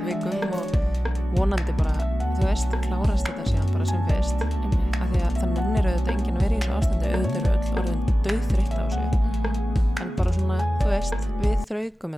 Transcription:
Already playing: ambient pad E3 G#3 D4 F#4, synth texture G#3 F#4 D5, harp G#3 D4 F#4 F#5
0.11 harp D4, felt piano E5, closed hi-hat
0.21 closed hi-hat
0.32 felt piano D5, closed hi-hat
0.42 cross-stick
0.52 felt piano C#5, harp F#5, closed hi-hat
0.58 closed hi-hat
0.63 closed hi-hat
0.68 closed hi-hat
0.73 808-style bass B1, ambient pad D3 A3 B3 F#4, synth texture A3 D4 C#6, harp D4, felt piano D5, kick, closed hi-hat
0.95 closed hi-hat
1.05 cross-stick
1.15 harp A4, closed hi-hat
1.37 808-style bass B1, harp B3, kick, closed hi-hat
1.57 harp A3, finger snap, closed hi-hat
1.79 808-style bass B1, harp D4, kick, closed hi-hat
1.84 closed hi-hat
1.89 closed hi-hat
1.94 closed hi-hat
1.99 felt piano E5, closed hi-hat
2.20 808-style bass D2, felt piano F#5, harp A5, closed hi-hat
2.41 808-style bass B1, harp C#4, kick, closed hi-hat
2.63 closed hi-hat
2.73 cross-stick
2.83 harp A4, closed hi-hat
3.04 808-style bass B1, harp C#4, kick, open hi-hat
3.25 harp B3, finger snap, closed hi-hat
3.46 808-style bass F#2, harp D4, kick, closed hi-hat
3.52 closed hi-hat
3.57 closed hi-hat
3.62 closed hi-hat
3.68 closed hi-hat
3.88 felt piano G#5, harp A5, closed hi-hat
4.09 808-style bass B1, harp A3, felt piano D5, kick, closed hi-hat
4.30 closed hi-hat
4.41 808-style bass D2, cross-stick
4.51 harp A4, closed hi-hat
4.57 808-style bass B1
4.72 808-style bass B1, harp B3, kick, closed hi-hat
4.93 finger snap, closed hi-hat
5.14 808-style bass B1, harp D4, kick, closed hi-hat
5.19 closed hi-hat
5.25 closed hi-hat
5.30 closed hi-hat
5.35 felt piano E5, closed hi-hat
5.56 felt piano F#5, harp A5, closed hi-hat
5.77 808-style bass B1, harp C#4, kick, closed hi-hat
5.98 closed hi-hat
6.09 cross-stick
6.19 harp A4, closed hi-hat
6.40 808-style bass B1, harp C#4, kick, open hi-hat
6.61 harp C#4, finger snap, closed hi-hat
6.71 808-style bass D2
6.82 808-style bass B1, harp D4, felt piano E5, kick, closed hi-hat
6.93 closed hi-hat
7.03 felt piano D5, closed hi-hat
7.14 cross-stick
7.24 808-style bass D3, felt piano C#5, harp A5, closed hi-hat
7.29 closed hi-hat
7.35 closed hi-hat
7.40 closed hi-hat
7.45 808-style bass A1, ambient pad C#3 G#4, synth texture B3 G#4, harp B3, felt piano D5, kick, closed hi-hat
7.66 closed hi-hat
7.77 cross-stick
7.87 harp G#4, closed hi-hat
8.08 808-style bass A1, harp B3, kick, closed hi-hat
8.29 harp B3, finger snap, closed hi-hat
8.50 808-style bass A1, harp C#4, kick, closed hi-hat
8.55 closed hi-hat
8.60 closed hi-hat
8.66 closed hi-hat
8.71 felt piano E5, closed hi-hat
8.92 808-style bass C#2, felt piano F#5, harp G#5, closed hi-hat
9.13 808-style bass A1, harp B3, kick, closed hi-hat
9.34 closed hi-hat
9.45 cross-stick
9.54 harp G#4, closed hi-hat
9.76 808-style bass A1, harp B3, kick, open hi-hat
9.96 harp B3, finger snap, closed hi-hat
10.18 808-style bass E2, harp C#4, kick, closed hi-hat
10.23 closed hi-hat
10.28 closed hi-hat
10.33 closed hi-hat
10.39 closed hi-hat
10.59 felt piano G#5, harp G#5, closed hi-hat
10.80 808-style bass E1, ambient pad D3 G#3 E4 F#4, harp G#3, synth texture G#3 F#4 D5, felt piano D5, kick, closed hi-hat
11.02 closed hi-hat
11.12 808-style bass G#1, cross-stick
11.22 harp F#4, closed hi-hat
11.28 808-style bass E1
11.43 808-style bass E1, harp G#3, kick, closed hi-hat

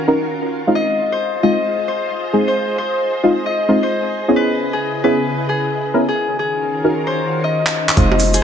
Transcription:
Already playing: string machine D#3 C#4 F4 F#4 A#4
0.08 synth stab C#4 D#4 F#4 A#4
0.67 synth stab G#3 C4 D#4 F4
0.75 string machine G#4 C5 D#5, harp D#5
1.12 harp C5
1.43 synth stab G#3 C4 D#4 F4, harp D#5
1.88 harp C5
2.33 synth stab G#3 C4 D#4 G#4
2.48 harp C5
2.78 harp C5
3.23 synth stab G#3 C4 D#4 F4
3.46 harp D#5
3.69 synth stab G#3 C4 D#4 F4
3.83 harp C5
4.28 synth stab B3 C#4 E4 G#4
4.36 string machine C#3 E4 B4, harp B4
4.73 harp G#4
5.04 synth stab B3 C#4 E4 G#4, harp B4
5.49 harp G#4
5.94 synth stab B3 C#4 E4 A#4
6.09 harp G#4
6.17 string machine D#3 C#4 F4 F#4 A#4
6.39 harp G#4
6.84 synth stab C#4 D#4 F#4 A#4
7.07 harp C5
7.44 harp D#5
7.66 clap
7.89 clap
7.97 808-style bass F1, synth stab G#3 C4 D#4 F4, string machine C4 F4 G#4, harp C5 D#5, kick, closed hi-hat, shaker
8.12 high bongo
8.19 open hi-hat, shaker
8.33 harp G#4 C5, closed hi-hat, shaker

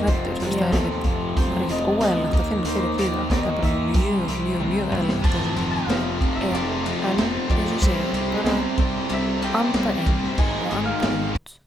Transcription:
Already playing: harp A#4 D#5 F5 G5
0.07 fingered electric bass F1, overdriven electric guitar F2 C3 F3, harp C5, kick, closed hi-hat
0.40 fingered electric bass F1, overdriven electric guitar F2 C3 F3, closed hi-hat
0.71 fingered electric bass D#2, overdriven electric guitar F2 C3 F3, harp A4, kick, snare, closed hi-hat
0.90 snare
1.04 fingered electric bass F1, overdriven electric guitar F2 C3 F3, kick, closed hi-hat
1.36 fingered electric bass F1, overdriven electric guitar F2 C3 F3, harp C5, kick, closed hi-hat
1.68 fingered electric bass F1, overdriven electric guitar F2 C3 F3, harp D#5, closed hi-hat
2.00 fingered electric bass D2, overdriven electric guitar F2 C3 F3, harp D#5, snare, closed hi-hat
2.33 fingered electric bass D#2, overdriven electric guitar D#3 A#3 D#4, kick, closed hi-hat
2.64 fingered electric bass D#2, overdriven electric guitar D#3 A#3 D#4, harp C5, closed hi-hat
2.97 fingered electric bass D#2, overdriven electric guitar D#3 A#3 D#4, harp D5, closed hi-hat
3.30 fingered electric bass D#2, overdriven electric guitar D#3 A#3 D#4, harp D#5, kick, snare, closed hi-hat
3.62 fingered electric bass D#2, overdriven electric guitar D#3 A#3 D#4, harp E5, kick, closed hi-hat
3.94 fingered electric bass C2, overdriven electric guitar C3 G3 C4, kick, closed hi-hat
4.27 fingered electric bass C2, overdriven electric guitar C3 G3 C4, closed hi-hat
4.58 fingered electric bass C2, overdriven electric guitar C3 G3 C4, high tom
4.91 fingered electric bass C2, overdriven electric guitar C3 G3 C4, mid tom
5.09 snare
5.23 fingered electric bass F1, overdriven electric guitar F2 C3 F3, distorted electric guitar A3 C4 F4, string machine G4 A4 F5, harp A5, kick, crash
5.41 snare
5.56 fingered electric bass F1, overdriven electric guitar F2 C3 F3, ride
5.71 harp F5
5.86 fingered electric bass F1, overdriven electric guitar F2 C3 F3, snare, ride
6.21 overdriven electric guitar F2 C3 F3, kick, ride
6.35 harp E5
6.52 fingered electric bass F1, overdriven electric guitar F2 C3 F3, harp D5, ride
6.84 overdriven electric guitar F2 C3 F3, distorted electric guitar A3 C4 F4, ride
7.17 fingered electric bass F1, overdriven electric guitar F2 C3 F3, distorted electric guitar A3 C4 F4, harp C5, snare, ride
7.49 overdriven electric guitar F2 C3 F3, fingered electric bass F2, harp D5, kick, ride
7.66 snare
7.81 fingered electric bass C2, overdriven electric guitar C3 G3 C4, string machine C4 E5, distorted electric guitar E4, harp C5, kick, ride
7.99 snare
8.13 fingered electric bass C2, overdriven electric guitar C3 G3 C4, ride
8.44 fingered electric bass C2, overdriven electric guitar C3 G3 C4, harp C5, snare, ride
8.78 fingered electric bass C2, overdriven electric guitar C3 G3 C4, harp D5, kick, ride
9.09 fingered electric bass C2, overdriven electric guitar C3 G3 C4, harp E5, ride
9.41 overdriven electric guitar C3 G3 C4, distorted electric guitar E4, harp G5, ride
9.74 fingered electric bass C2, overdriven electric guitar C3 G3 C4, distorted electric guitar E4, snare, ride
10.06 fingered electric bass C2, overdriven electric guitar C3 G3 C4, kick, ride
10.23 snare
10.36 fingered electric bass G#1, overdriven electric guitar G#2 D#3 G#3, string machine G#3 D#4 C5, distorted electric guitar C4, harp G#5, kick, crash
10.40 distorted electric guitar D#4
10.55 snare
10.70 fingered electric bass G#1, overdriven electric guitar G#2 D#3 G#3, ride
10.85 harp F5
11.02 fingered electric bass G#1, overdriven electric guitar G#2 D#3 G#3, snare, ride
11.34 overdriven electric guitar G#2 D#3 G#3

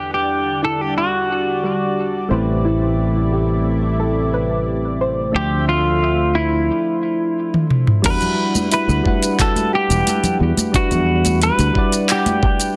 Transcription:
Already playing: fretless electric bass E2, analog synth pad D3 G3 D4 D5 F#5, synth keys G3 D4 E4 B4 F#5, synth pluck D4, clean electric guitar G4
0.14 clean electric guitar G4
0.62 synth pluck E4, clean electric guitar A4
0.81 clean electric guitar G4
0.98 clean electric guitar F#4
1.30 synth pluck F#4
1.63 synth pluck G3
2.28 fretless electric bass A1, analog synth pad C3 A3 E4, synth keys A3 C4 E4 G4, synth pluck C5
2.34 synth keys B4
2.65 synth pluck E4
3.32 synth pluck G4
4.00 synth pluck A4
4.34 synth pluck B4
5.01 synth pluck C5
5.32 fretless electric bass D2, analog synth pad D3 F3 A3 C4 E5, synth keys F3 A3 D4 E5, synth pluck D4
5.36 clean electric guitar G4, synth keys C5
5.69 clean electric guitar F4
6.02 synth pluck E5
6.35 clean electric guitar E4
7.54 high tom
7.70 mid tom
7.87 mid tom
8.02 fretless electric bass E2, synth keys G3 D4 E4 F#4, synth pluck D4, clean electric guitar B4, kick, closed hi-hat, crash, shaker
8.07 synth keys B4
8.21 closed hi-hat, low conga, shaker
8.55 high conga, shaker
8.72 synth pluck E4, clean electric guitar B4, closed hi-hat, shaker
8.89 fretless electric bass D2, shaker
9.03 synth keys G3 D4 E4 F#5, kick, high conga
9.08 synth keys B4
9.23 closed hi-hat, shaker
9.39 synth pluck F#4, clean electric guitar A4, kick, clap, closed hi-hat, shaker
9.56 closed hi-hat, high conga, shaker
9.73 synth pluck G4, clean electric guitar G4
9.90 fretless electric bass E1, closed hi-hat, shaker
10.07 closed hi-hat, high conga, shaker
10.23 closed hi-hat, low conga, shaker
10.40 fretless electric bass E2, synth pluck F#4
10.57 closed hi-hat, high conga, shaker
10.72 synth keys G3 D4 E4 F#4, synth pluck D4, clean electric guitar F#4, kick, closed hi-hat, shaker
10.77 synth keys B4
10.91 fretless electric bass E2, closed hi-hat, low conga, shaker
11.25 closed hi-hat, high conga, shaker
11.41 synth pluck E4, clean electric guitar B4, closed hi-hat, shaker
11.59 fretless electric bass D2, closed hi-hat, shaker
11.74 synth keys G3 D4 E4 F#5, kick
11.78 synth keys D5
11.92 closed hi-hat, shaker
12.09 clean electric guitar G4, synth pluck F#5, clap, closed hi-hat, shaker
12.26 closed hi-hat, high conga, shaker
12.43 synth pluck G4, kick
12.60 closed hi-hat, shaker

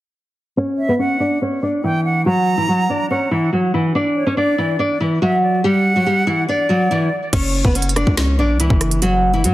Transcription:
0.57 nylon-string guitar C#4 C#5
0.78 flute E5
0.89 nylon-string guitar B3 B4
0.99 nylon-string guitar C#4 C#5, flute F#5
1.20 nylon-string guitar D4 D5
1.42 nylon-string guitar C#4 C#5
1.63 nylon-string guitar D4 D5
1.83 nylon-string guitar E3 E4, flute G5
2.05 flute F#5
2.26 nylon-string guitar F#3 F#4, flute A#5
2.57 nylon-string guitar E3 E4
2.68 nylon-string guitar F#3 F#4
2.90 nylon-string guitar D4 D5
3.10 nylon-string guitar C#4 C#5, flute F#5
3.31 nylon-string guitar E3 E4
3.53 nylon-string guitar F#3 F#4
3.74 nylon-string guitar E3 E4
3.95 nylon-string guitar D4 D5
4.16 flute C#5
4.27 nylon-string guitar C#4 C#5
4.37 nylon-string guitar D4 D5, flute D5
4.58 nylon-string guitar E3 E4
4.79 nylon-string guitar D4 D5
5.00 nylon-string guitar E3 E4
5.22 nylon-string guitar F#3 F#4, flute E5
5.43 flute D5
5.64 nylon-string guitar G3 G4, flute F#5
5.96 nylon-string guitar F#3 F#4
6.06 nylon-string guitar G3 G4
6.27 nylon-string guitar E3 E4
6.48 nylon-string guitar D4 D5, flute D5
6.69 nylon-string guitar F#3 F#4
6.91 nylon-string guitar E3 E4
7.33 808-style bass F#1, nylon-string guitar C#4 C#5, kick, closed hi-hat, crash
7.65 808-style bass F#1, nylon-string guitar B3 B4, kick
7.75 nylon-string guitar C#4 C#5, closed hi-hat
7.82 closed hi-hat
7.89 closed hi-hat
7.96 nylon-string guitar D4 D5, cross-stick, closed hi-hat
8.07 808-style bass C#2, kick
8.17 nylon-string guitar C#4 C#5, snare, closed hi-hat
8.39 808-style bass A#1, nylon-string guitar D4 D5
8.54 808-style bass C#2
8.60 nylon-string guitar E3 E4, closed hi-hat
8.70 808-style bass F#1, kick
8.81 cross-stick, closed hi-hat
8.91 closed hi-hat
9.02 nylon-string guitar F#3 F#4, closed hi-hat
9.33 nylon-string guitar E3 E4
9.44 808-style bass A#2, nylon-string guitar F#3 F#4, closed hi-hat

